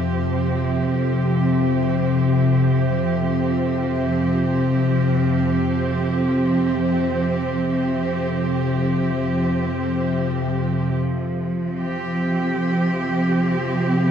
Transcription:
Already playing: synth drone F2 C3, cello section F3 C4 G4
10.91 synth drone F2 C3
10.96 cello section F3
11.67 cello section C4
11.78 cello section G4

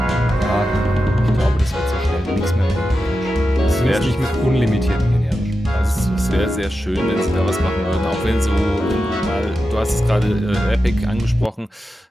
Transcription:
Already playing: trombone section G#3 B3 F4, trumpet section C#4 G#4 B4 F5
0.08 upright bass A#1, snare, hi-hat pedal, ride
0.19 upright bass G#1
0.29 upright bass F1, trombone section D#3 F#3 C4, trumpet section G#3 D#4 F#4 C5, ride
0.40 upright bass G#1, saxophone section G#3 D#4 F#4 C5, ride
0.73 upright bass F#1, hi-hat pedal, mid tom
0.85 mid tom
0.96 mid tom
1.06 upright bass A#1, mid tom
1.18 mid tom
1.28 mid tom
1.38 upright bass C2, saxophone section G#3 D#4 F#4 C5, snare, hi-hat pedal
1.59 kick, crash
1.71 upright bass C#2, saxophone section G#3 C#4 F4 B4
1.92 saxophone section F3 B3 C#4 G#4, trumpet section G#4 B4 C#5 F5
2.04 upright bass D#2, saxophone section F3 B3 C#4 G#4, hi-hat pedal, ride
2.23 saxophone section F#3 B3 D#4, upright piano G#3 B3 C#4 D#4 F4, muted upright bass stroke, ride
2.28 saxophone section A#4
2.36 upright bass F2, ride
2.40 saxophone section G#3 C#4 F4 B4
2.60 saxophone section B3 F4 G#4 C#5
2.69 upright bass G#2, hi-hat pedal, ride
2.74 saxophone section G#3 C#4 F4 B4
2.90 saxophone section F#3 C#4 E4 A#4, kick, crash
3.02 upright bass F#2
3.25 saxophone section F#3 C#4 E4 A#4
3.35 upright bass C#2, hi-hat pedal, ride
3.56 upright piano G#3 A#3 C#4 E4 F#4, saxophone section A#3 E4 F#4 C#5, ride
3.67 upright bass E2, trumpet section F#4 A#4 C#5 E5, ride
3.78 upright bass C#2
3.89 upright bass A#1, saxophone section G#3 C#4 E4 B4
4.00 upright bass D#2, saxophone section E4 A#4, hi-hat pedal, ride
4.04 saxophone section F#3 C#4
4.21 saxophone section F3 B3 C#4 G#4, trumpet section G#4 B4 C#5 F5, ride
4.33 upright bass C#2, upright piano G#3 B3 C#4 D#4 F4, ride
4.66 upright bass B1, upright piano G#3 B3 C#4 D#4 F4, hi-hat pedal, ride
4.87 trumpet section G#4 B4 C#5 F5, kick, ride
4.99 upright bass A#1, ride
5.19 muted upright bass stroke
5.31 upright bass G#1, hi-hat pedal, ride
5.52 ride
5.64 upright bass C#2, trumpet section G#4 B4 C#5 F5, ride
5.96 upright bass B1, hi-hat pedal, ride
6.18 kick, ride
6.29 upright bass D#2, upright piano G#3 B3 C#4 D#4 F4, ride
6.62 upright bass C#2, hi-hat pedal, ride
6.95 upright bass F#2, saxophone section F#3 C#4 E4 A#4, upright piano G#3 A#3 C#4 E4 F#4, ride
7.15 saxophone section E3 A#3 C#4 F#4, trumpet section F#4 A#4 C#5 E5
7.27 upright bass F2, saxophone section E3 A#3 C#4 F#4, upright piano G#3 A#3 C#4 E4 G#4, hi-hat pedal, ride
7.47 saxophone section E3 A#3 C#4 G#4, trumpet section F#4 A#4 C#5 E5, muted upright bass stroke, ride
7.59 upright bass E2, saxophone section F#3 C#4 A#4
7.63 saxophone section E4
7.82 saxophone section A#3 E4 F#4 C#5
7.92 upright bass D#2, saxophone section G#3 C#4 E4 B4, hi-hat pedal, ride
8.12 saxophone section F#3 C#4 E4 A#4, muted upright bass stroke, snare, ride
8.24 upright bass C#2
8.47 saxophone section F#3 C#4 E4 A#4
8.56 upright bass F2, hi-hat pedal, ride
8.77 upright piano G#3 A#3 C#4 E4 F#4, saxophone section A#3 E4 F#4 C#5, ride
8.90 upright bass E2, ride
9.09 trumpet section F#4 A#4 C#5 E5
9.23 upright bass D#2, saxophone section F#3 C#4 E4 A#4, hi-hat pedal, ride
9.43 saxophone section F3 B3 C#4 G#4, ride
9.56 upright bass C#2, ride
9.89 upright bass A#1, hi-hat pedal, ride
10.09 ride
10.22 upright bass G#1, ride
10.53 upright bass B1, trumpet section G#4 B4 C#5 F5, hi-hat pedal, ride
10.74 ride
10.86 upright bass G#1, ride
11.19 upright bass A#1, hi-hat pedal, ride
11.41 upright piano G#3 B3 C#4 D#4 F4

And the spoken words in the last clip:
ja, ich glaube, das wird so schnell nichts mehr mit den generischen. Es Zumindest nicht mit unlimitierten generischen, sagen wir es mal so. Es wäre sehr schön, wenn sie da was machen würden, auch wenn so, wenn du mal, du hast es gerade äh, Epic angesprochen,